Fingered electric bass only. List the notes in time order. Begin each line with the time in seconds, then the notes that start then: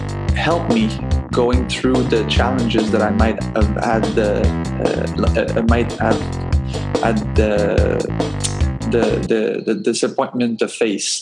0.00 G1
0.28 C2
0.50 A1
0.80 C2
1.01 C2
1.31 A1
1.53 B1
1.84 B1
2.06 D2
2.36 G2
2.57 B1
2.88 G2
3.08 G2
3.40 B1
3.61 C2
3.93 C2
4.13 B1
4.44 E2
4.65 C2
4.96 E2
5.15 E2
5.47 A1
5.68 G1
5.99 G1
6.20 F1
6.53 C2
6.73 G1
7.04 C2
7.24 C2
7.56 E2
7.78 A1
8.08 A1
8.30 G1
8.61 C2
8.80 A1
9.10 C2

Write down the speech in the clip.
help me going through the challenges that I might have had the uh, uh might have had the the the, the disappointment to face.